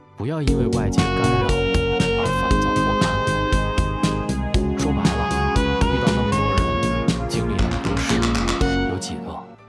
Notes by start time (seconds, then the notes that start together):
0.47 F#1 A#2 C#3 F#3 A#3 C#4 F#4 A#4, kick, closed hi-hat
0.73 F#1, closed hi-hat
0.98 F#1 F#4, snare, closed hi-hat
1.24 F#1, closed hi-hat
1.42 B4
1.49 F#1 A#4, kick, closed hi-hat
1.74 F#1, kick, closed hi-hat, mid tom
2.00 F#1 A#4, snare, closed hi-hat
2.25 F#1 C5, closed hi-hat
2.51 G#1 C3 D#3 G#3 C4 D#4 G#4, kick, closed hi-hat
2.76 G#1, closed hi-hat
3.01 G#1, snare, closed hi-hat
3.27 G#1, closed hi-hat
3.52 G#1, kick, closed hi-hat
3.78 G#1, kick, closed hi-hat, mid tom
4.03 G#1, snare, closed hi-hat
4.29 C2, closed hi-hat
4.54 C#2 C#3 F#3 G#3 C#4 F#4 G#4, kick, closed hi-hat
4.79 C#2, closed hi-hat
5.05 C#2 G#4, snare, closed hi-hat
5.31 C#2, closed hi-hat
5.56 C#2 B4, kick, closed hi-hat
5.81 C#2 B4, kick, closed hi-hat, mid tom
6.07 C#2 G#3 C#4 F#4 G#4, snare, closed hi-hat
6.32 G#1 C#5, closed hi-hat
6.58 A#1 C#3 F3 A#3 C#4 F4 G#4, kick, closed hi-hat
6.83 A#1, closed hi-hat
7.08 A#1, snare, closed hi-hat
7.34 A#1, closed hi-hat
7.59 A#1, kick, clap
7.72 clap
7.85 A#1, clap
7.97 clap
8.10 A#1 A#3 C#4 F4 G#4, clap
8.23 clap
8.36 F1, clap
8.48 clap
8.61 F#1 C#3 F#3 A#3 C#4 F#4 A#4 F#5, kick, crash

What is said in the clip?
不要因为外界干扰而烦躁不安。说白了，遇到那么多人，经历那么多事，有几个